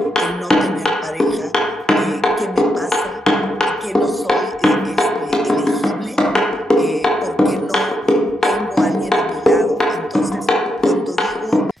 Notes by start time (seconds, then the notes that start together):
0.16 high bongo
0.51 high bongo, low bongo
0.68 high bongo
0.85 high bongo
1.20 high bongo
1.54 high bongo
1.89 high bongo, low bongo
2.24 high bongo
2.41 high bongo
2.58 high bongo
2.75 high bongo
2.92 high bongo
3.26 high bongo, low bongo
3.43 high bongo
3.61 high bongo
3.95 high bongo
4.30 high bongo
4.64 high bongo, low bongo
4.98 high bongo
5.16 high bongo
5.33 high bongo
5.50 high bongo
5.67 high bongo
5.84 low bongo
6.18 low bongo
6.35 high bongo
6.53 high bongo
6.70 high bongo
7.04 high bongo
7.22 high bongo
7.39 high bongo, low bongo
7.56 high bongo
7.74 high bongo
7.91 high bongo
8.08 high bongo
8.43 high bongo
8.60 high bongo
8.77 high bongo, low bongo
8.95 high bongo
9.12 high bongo
9.29 high bongo
9.46 high bongo
9.80 high bongo
9.98 high bongo
10.15 high bongo, low bongo
10.32 high bongo
10.49 high bongo
10.66 high bongo
10.83 high bongo
11.18 high bongo
11.35 high bongo
11.53 high bongo, low bongo